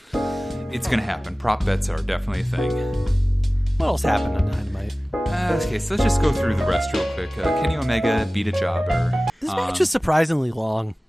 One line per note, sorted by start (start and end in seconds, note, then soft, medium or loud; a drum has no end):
0.13 0.48 F#1 medium
0.13 1.16 A#3 medium
0.13 1.16 C#4 soft
0.13 1.16 D#4 soft
0.13 1.16 G#4 medium
0.13 kick soft
0.13 open hi-hat soft
0.50 0.84 F1 medium
0.50 closed hi-hat soft
0.87 1.56 C#2 medium
0.87 kick soft
0.87 open hi-hat soft
1.24 closed hi-hat soft
1.60 2.30 G1 medium
1.60 kick soft
1.60 open hi-hat soft
1.97 closed hi-hat soft
2.34 2.89 B1 medium
2.34 kick soft
2.34 open hi-hat soft
2.57 3.04 B3 medium
2.57 3.05 D4 soft
2.57 3.05 F#4 soft
2.57 3.05 A4 medium
2.70 closed hi-hat soft
2.93 3.06 G1 medium
2.93 open hi-hat soft
3.06 3.76 F#1 medium
3.06 kick soft
3.06 open hi-hat soft
3.44 closed hi-hat soft
3.66 open hi-hat soft
3.80 4.35 C#2 medium
3.80 kick soft
3.80 open hi-hat soft
4.04 4.51 A#3 medium
4.04 4.51 C#4 medium
4.04 4.51 D#4 soft
4.04 4.51 G#4 medium
4.16 snare soft
4.16 closed hi-hat soft
4.39 4.52 G#2 medium
4.39 kick soft
4.52 5.08 C#2 medium
4.52 kick soft
4.52 open hi-hat soft
4.89 closed hi-hat soft
5.12 5.25 B3 soft
5.12 5.25 D#4 soft
5.12 5.25 F4 soft
5.12 5.25 G#4 medium
5.12 muted upright bass stroke soft
5.26 5.60 G#1 medium
5.26 kick soft
5.26 open hi-hat soft
5.49 5.61 B3 medium
5.49 5.61 D#4 medium
5.49 5.61 F4 medium
5.49 5.61 A#4 medium
5.63 5.97 G#1 medium
5.63 closed hi-hat soft
5.98 6.33 F#1 medium
5.98 6.53 A#3 medium
5.98 6.54 C#4 medium
5.98 6.54 F4 medium
5.98 6.54 G#4 medium
5.98 kick soft
5.98 open hi-hat soft
6.22 snare soft
6.35 6.69 F1 medium
6.35 6.59 C#5 medium
6.35 closed hi-hat soft
6.58 6.73 D#5 medium
6.58 open hi-hat soft
6.71 7.41 C#2 medium
6.71 6.94 F5 medium
6.71 kick soft
6.71 open hi-hat soft
6.94 7.47 C#5 medium
6.94 snare medium
6.94 ride medium
7.31 open hi-hat soft
7.43 8.00 C#2 medium
7.43 7.66 B3 medium
7.43 7.65 D#4 medium
7.43 7.66 E4 medium
7.43 7.66 G#4 medium
7.43 8.13 E5 medium
7.43 kick soft
7.43 open hi-hat soft
7.67 kick soft
7.81 closed hi-hat soft
8.03 8.16 A#3 medium
8.03 8.16 C#4 medium
8.03 8.16 E4 medium
8.03 8.16 G#4 medium
8.03 muted upright bass stroke soft
8.03 open hi-hat soft
8.17 8.87 F#2 medium
8.17 kick soft
8.17 open hi-hat soft
8.53 8.75 C#5 medium
8.53 closed hi-hat soft
8.76 8.89 D#5 medium
8.89 9.30 B1 medium
8.89 8.95 F5 medium
8.89 kick soft
8.89 open hi-hat soft
9.13 9.27 F#5 medium
9.27 9.30 G#5 medium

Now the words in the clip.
It's gonna happen. Prop bets are definitely a thing. What else happened on Dynamite? Uh, okay, so let's just go through the rest real quick. Uh, Kenny Omega beat a jobber. This Um, match was surprisingly long.